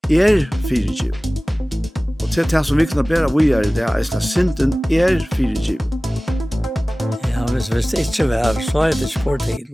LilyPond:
<<
  \new Staff \with { instrumentName = "Synth arpeggio sound" } { \time 4/4 \key a \minor \tempo 4 = 125 a16 c'16 e'16 a16 c'16 e'16 a16 c'16 e'16 a16 c'16 e'16 a16 c'16 e'16 a16 | a16 c'16 e'16 a16 c'16 e'16 a16 c'16 e'16 a16 c'16 e'16 a16 c'16 e'16 a16 | a16 c'16 e'16 a16 c'16 e'16 a16 c'16 e'16 a16 c'16 e'16 a16 c'16 e'16 a16 | a16 c'16 e'16 a16 c'16 e'16 a16 c'16 e'16 a16 c'16 e'16 a16 c'16 e'16 a16 |
a16 c'16 e'16 a16 c'16 e'16 a16 c'16 e'16 a16 c'16 e'16 a16 a'16 e'16 a16 | }
  \new Staff \with { instrumentName = "Analog synth bass" } { \clef bass \time 4/4 \key a \minor r8 a,,8 r8 a,,8 r8 g,,8 r8 a,,8 | r8 a,,8 r8 a,,8 r8 g,,8 r8 a,,8 | r8 a,,8 r8 a,,8 r8 g,,8 r8 a,,8 | r8 a,,8 r8 a,,8 r8 a,8 r8 a,,8 |
r8 a,,8 r8 a,,8 r8 g,,8 r8 a,,8 | }
  \new DrumStaff \with { instrumentName = "Drums" } \drummode { \time 4/4 <hh bd>8 hh16 hh16 <hh bd sn>16 hh16 hh16 hh16 <hh bd>16 sn16 hh16 hh16 <hh bd sn>8 hh16 hh16 | <hh bd>8 <hh hho>16 hh16 <hh bd sn>8 hh16 hh16 <hh bd>16 sn16 hh16 hh16 <hh bd sn>16 hh16 <hh sn>16 hh16 | <hh bd>8 hh16 hh16 <hh bd sn>16 hh16 hh16 hh16 <hh bd>16 sn16 hh16 hh16 <hh bd sn>8 hh16 hh16 | <hh bd>16 hh16 <hh hho>16 hh16 <hh bd sn>16 hh16 hh16 hh16 <hh bd>16 <hh sn>16 hh16 hh16 <hh bd sn>16 hh16 <hh sn>16 hh16 |
<hh bd>8 <hh hho>16 hh16 <hh bd sn>16 hh16 <hh hho>16 hh16 <hh bd>16 sn16 <hh hho>8 <hh bd sn>8 <hh hho>16 hh16 | }
>>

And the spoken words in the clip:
er fire given. Og til det som vi kunne bære vi er det, er eisene, sintun er fire given. Ja, hvis, hvis det ikke var, så er det ikke for tid.